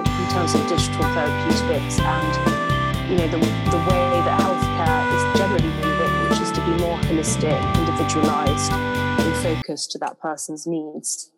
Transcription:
<<
  \new Staff \with { instrumentName = "Melodica" } { \time 4/4 \key g \major \tempo 4 = 125 g'2 b'4. r8 | c''4 d''4 r4. g'8~ | g'2 b'4. r8 | d''4 a'4 r4. g'8~ |
g'2 b'4. r8 | }
  \new Staff \with { instrumentName = "Clean electric guitar" } { \time 4/4 \key g \major <b g'>8 c'16 d'16 b8 g'8 b8 d'8 b8 d'8 | <e g'>8 d'8 c'8 g'8 c'8 d'8 c'8 d'8 | <b g'>8 d'8 b8 g'8 b8 d'8 b8 fis8 | <fis fis'>8 e'8 a8 e'16 fis'16 a8 d'16 e'16 a8 e'8 |
<b g'>8 d'8 b8 g'8 b8 d'8 b8 c'16 d'16 | }
  \new Staff \with { instrumentName = "Overdriven electric guitar" } { \time 4/4 \key g \major <g, d g b d' g'>4. <g b d' g'>8. <g b d' g'>16 <g b d' g'>8 <g b d' g'>8 <g b d' g'>8 | <c g d' e' g'>4. <g d' e' g'>8. <d' e' g'>16 <g d' e' g'>8 <g d' e' g'>8 <g d' e' g'>8 | <g, d g b d' g'>4. <g b d' g'>8. <g b d' g'>16 <g b d' g'>8 <g b d' g'>8 <a d' fis' d''>8 | <d e a d' fis' d''>4. <a d' fis' d''>8. <a d' fis' d''>16 <a d' fis' d''>8 <a d' fis' d''>8 <a d' fis' d''>8 |
<g, d g b d' g'>4. <g b d' g'>8. <g b d' g'>16 <g b d' g'>8 <g b d' g'>8 <g b d' g'>8 | }
  \new Staff \with { instrumentName = "Fingered electric bass" } { \clef bass \time 4/4 \key g \major g,,8 g,,8. r16 g,,4 fis,,8 e,,8 b,,8 | c,8 c,8. r16 c,4 b,,8 a,,8 fis,,8 | g,,8 g,,8. r16 g,,4 fis,,8 g,,8 d,8~ | d,8 d,8. r16 d,4 d,8 c,8 fis,,8 |
g,,8 g,,8. r16 g,,4 fis,,8 e,,8 b,,8 | }
  \new DrumStaff \with { instrumentName = "Drums" } \drummode { \time 4/4 <cymc bd>8 hh8 <hh sn>8 <hh bd>8 <hh bd>8 hh8 <hh sn>8 hho8 | <hh bd>8 hh8 <hh sn>8 <hh bd>8 <hh bd>8 <hh bd sn>8 <hh sn>8 <hho bd>8 | <hh bd>8 hh8 <hh sn>8 <hh bd>8 <hh bd>8 hh8 <hh sn>8 <hho bd>8 | hh8 hh8 <hh sn>8 hh8 <hh bd>8 <hh bd>8 sn16 tommh16 toml16 tomfh16 |
<hh bd>8 hh8 <hh sn>8 <hh bd>8 <hh bd>8 <hh sn>8 <hh sn>8 hho8 | }
>>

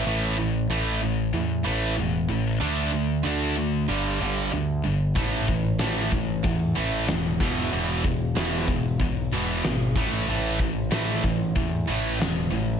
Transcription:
<<
  \new Staff \with { instrumentName = "Distorted electric guitar" } { \clef bass \time 4/4 \key e \phrygian \tempo 4 = 94 <a, e a>8 <a, e>8 <a, e a>8 <a, e>8 <a, e>8 <a, e a>8 <a, e>8 <a, e>8 | <d a d'>8 <d a>8 <d a d'>8 <d a>8 <g, d g>8 <g, d g>8 <g, d>8 <g, d>8 | <a, e a>8 <a, e>8 <a, e a>8 <a, e>8 <a, e>8 <a, e a>8 <a, e>8 <e, b, e>8 | <e, b, e>8 <e, b,>8 <e, b, e>8 <e, b,>8 <e, b,>8 <e, b, e>8 <e, b,>8 <a, e a>8 |
<a, e a>8 <a, e>8 <a, e a>8 <a, e>8 <a, e>8 <a, e a>8 <a, e>8 <a, e>8 | }
  \new Staff \with { instrumentName = "Overdriven electric guitar" } { \clef bass \time 4/4 \key e \phrygian <a, e a>8 <a, e>8 <a, e a>8 <a, e>8 <a, e>8 <a, e a>8 <a, e>8 <a, e>8 | <d a d'>8 <d a>8 <d a d'>8 <d a>8 <g, d g>8 <g, d g>8 <g, d>8 <g, d>8 | <a, e a>8 <a, e>8 <a, e a>8 <a, e>8 <a, e>8 <a, e a>8 <a, e>8 <e, b, e>8 | <e, b, e>8 <e, b,>8 <e, b, e>8 <e, b,>8 <e, b,>8 <e, b, e>8 <e, b,>8 <a, e a>8 |
<a, e a>8 <a, e>8 <a, e a>8 <a, e>8 <a, e>8 <a, e a>8 <a, e>8 <a, e>8 | }
  \new Staff \with { instrumentName = "Picked electric bass" } { \clef bass \time 4/4 \key e \phrygian a,,4 a,,4 e,8 a,,8 e,,8 a,,8 | d,4 d,4 g,,8 g,,8 d,8 g,,8 | a,,4 a,,4 e,8 a,,8 e,,8 e,,8 | e,,4 e,,4 b,,8 e,,8 gis,,8 a,,8 |
a,,4 a,,4 e,8 a,,8 e,,8 a,,8 | }
  \new DrumStaff \with { instrumentName = "Drums" } \drummode { \time 4/4 r4 r4 r4 r4 | r4 r4 r4 r4 | <hho bd>8 <hho bd>8 <hho sn>8 <hho bd>8 <hho bd>8 hho8 <hho sn>8 <hho bd>8 | hho8 <hho bd>8 <hho sn>8 <hho bd>8 <hho bd>8 hho8 <hho sn>8 <hho bd>8 |
hho8 <hho bd>8 <hho sn>8 <hho bd>8 <hho bd>8 hho8 <hho sn>8 hho8 | }
>>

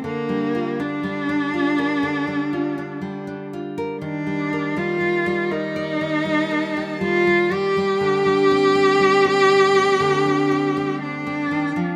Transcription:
<<
  \new Staff \with { instrumentName = "Cello" } { \time 4/4 \key g \minor \tempo 4 = 60 bes8. d'2~ d'8. r8 | d'8. f'8. ees'4. f'8 g'8~ | g'2. d'4 | }
  \new Staff \with { instrumentName = "String section" } { \time 4/4 \key g \minor << { r1 | g'2 a''2 | g'1 | } \\ { r1 | <ees g bes d''>1 | <d g a c'>1 | } >> }
  \new Staff \with { instrumentName = "Nylon-string guitar" } { \clef bass \time 4/4 \key g \minor << { r8 f'16 d'8 d'16 f'16 bes'8. f'16 d'8 d'16 f'16 bes'16 | r8 bes'16 g16 r16 g16 bes'16 d''8. bes'16 g'8 g16 g16 g16~ | g16 r16 c'16 c'8 c'16 c'16 c'8. c'16 c'8 c'8. | } \\ { d16 g8. g4 d16 g8. g4 | ees16 g8 r16 g16 r8. ees16 g8. g16 r8. | d16 g8. g4 d16 g8. r8 ees16 f16 | } >> }
>>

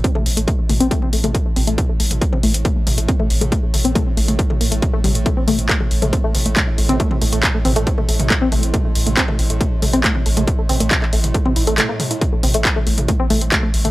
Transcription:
<<
  \new Staff \with { instrumentName = "Synth arpeggio sound" } { \time 4/4 \key a \minor \tempo 4 = 138 c'16 a16 r16 a16 a16 r16 a16 c'16 a16 r16 a16 a16 r16 a16 c'16 a16 | r16 a16 a16 r16 a16 c'16 a16 r16 a16 a16 r16 a16 c'16 a16 r16 a16 | a16 r16 a16 c'16 a16 r16 a16 a16 r16 a16 bes16 a16 r16 a16 g16 r16 | a16 c'16 a16 r16 a16 a16 r16 a16 c'16 a16 r16 a16 a16 r16 a16 c'16 |
a16 r16 a16 a16 r16 a16 c'16 a16 r16 a16 a16 r16 a16 c'16 a16 r16 | a16 a16 r16 a16 c'16 a16 r16 a16 a16 r16 a16 c'16 a16 r16 a16 a16 | r16 a16 c'16 a16 r16 a16 a16 r16 a16 c'16 e'16 a16 a16 bes16 r16 e'16 | r16 a16 c'16 a16 r16 a16 a16 r16 a16 c'16 a16 r16 a16 a16 r16 a16 | }
  \new Staff \with { instrumentName = "Synth drone" } { \clef bass \time 4/4 \key a \minor a,1~ | a,1~ | a,1~ | a,1~ |
a,1~ | a,1~ | a,1 | a,1 | }
  \new Staff \with { instrumentName = "Sub bass" } { \clef bass \time 4/4 \key a \minor r8 a,,16 a,,16 r8 a,,16 a,,16 r8 a,,16 a,,16 r8 a,,16 a,,16 | r8 a,,16 a,,16 r8 a,,16 a,,16 r8 a,,16 a,,16 r8 a,,16 a,,16 | r8 a,,16 a,,16 r8 a,,16 a,,16 r8 a,,16 a,,16 r8 a,,16 a,,16 | r8 a,,16 a,,16 r8 a,,16 a,,16 r8 a,,16 a,,16 r8 a,,16 a,,16 |
r8 a,,16 a,,16 r8 a,,16 a,,16 r8 a,,16 a,,16 r8 a,,16 a,,16 | r8 a,,16 a,,16 r8 a,,16 a,,16 r8 a,,16 a,,16 r8 a,,16 a,,16 | r8 a,,16 a,,16 r8 a,,16 a,,16 r8 a,,16 a,,16 r4 | r8 a,,16 a,,16 r8 a,,16 a,,16 r8 a,,16 a,,16 r8 a,,16 a,,16 | }
  \new DrumStaff \with { instrumentName = "Drums" } \drummode { \time 4/4 <hh bd>16 toml16 hho16 hh16 <hh bd toml>8 <hho toml>16 hh16 <hh bd>16 toml16 hho16 <hh toml>16 <hh bd>8 <hho toml>16 hh16 | <hh bd toml>8 hho16 <hh toml>16 <hh bd>16 toml16 hho16 hh16 <hh bd toml>8 <hho toml>16 hh16 <hh bd>16 toml16 hho16 <hh toml>16 | <hh bd>8 <hho toml>16 hh16 <hh bd toml>8 hho16 <hh toml>16 <hh bd>16 toml16 hho16 hh16 <hh bd toml>8 <hho toml>16 hh16 | <hh bd toml>8 <hho toml>16 hh16 <hc hh bd>16 toml16 hho16 <hh toml>16 <hh bd>8 <hho toml>16 hh16 <hc hh bd toml>8 hho16 <hh toml>16 |
<hh bd>16 toml16 hho16 hh16 <hc hh bd toml>8 <hho toml>16 hh16 <hh bd>16 toml16 hho16 <hh toml>16 <hc hh bd>8 <hho toml>16 hh16 | <hh bd toml>8 hho16 <hh toml>16 <hc hh bd>16 toml16 hho16 hh16 <hh bd toml>8 <hho toml>16 hh16 <hc hh bd>16 toml16 hho16 <hh toml>16 | <hh bd>8 <hho toml>16 hh16 <hc hh bd toml>16 hc16 hho16 <hh toml>16 <hh bd>16 toml16 hho16 hh16 <hc hh toml>8 <hho toml>16 hh16 | <hh bd toml>8 <hho toml>16 hh16 <hc hh bd>16 toml16 hho16 <hh toml>16 <hh bd>8 <hho toml>16 hh16 <hc hh bd toml>8 hho16 <hh toml>16 | }
>>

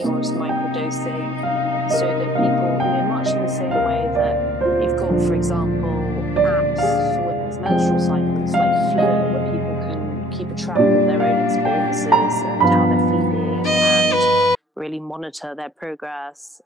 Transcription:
<<
  \new Staff \with { instrumentName = "Fiddle" } { \time 4/4 \key c \minor \tempo 4 = 67 r1 | r1 | r1 | r2. ees''8 b'8 | }
  \new Staff \with { instrumentName = "Upright piano" } { \time 4/4 \key c \minor << { ees''8 g''4 f''8 ees''8 f''8 g''8 ees''8 | f''8 d''8 c''2 d''8 f''8~ | f''8 g''4 f''8 ees''2 | d''8 f''8 g''8 bes''8 b''4. r8 | } \\ { bes'4. r8 bes'2 | bes'4 f'2 r8 aes'8~ | aes'4. r8 aes'2 | g'2 f''2 | } >> }
  \new Staff \with { instrumentName = "Upright piano" } { \clef bass \time 4/4 \key c \minor <c bes ees'>8 r2 <c bes ees'>8 r4 | r4. <d f d'>8 r2 | r8 <f aes c'>2.~ <f aes c'>8 | <bes, g d'>4. r8 <g, f b>2 | }
  \new Staff \with { instrumentName = "String section" } { \clef bass \time 4/4 \key c \minor << { <c ees'>1 | d,1 | <f, aes>1 | <bes, d'>2 <g, b>2 | } \\ { bes2 c'2 | bes,2 d'2 | c1 | g2 f2 | } >> }
>>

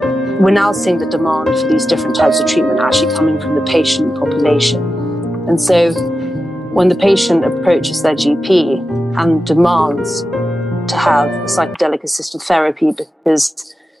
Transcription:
<<
  \new Staff \with { instrumentName = "Grand piano" } { \time 4/4 \key c \minor \tempo 4 = 82 c''2 c''4 ees''4 | c''4.~ c''16 bes'16 aes'4. r8 | c''4. bes'8 c''2 | g'4~ g'16 aes'16 bes'8 c''4 d''4 | }
  \new Staff \with { instrumentName = "Grand piano" } { \clef bass \time 4/4 \key c \minor \tuplet 3/2 { c8 g8 ees'8 bes8 ees'8 g8 c8 bes8 ees'8 bes8 ees'8 g8 } | \tuplet 3/2 { g,8 d8 c'8 g8 c'8 d8 bes,8 f8 d'8 bes8 d'8 f8 } | c8 ees8 <bes ees'>8 bes8 c8 ees8 <bes ees'>8 bes8 | bes,8 f8 <bes f'>8 g8 bes,8 f8 <bes f'>8 g8 | }
>>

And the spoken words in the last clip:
we're now seeing the demand for these different types of treatment actually coming from the patient population. And so when the patient approaches their GP and demands to have psychedelic assisted therapy because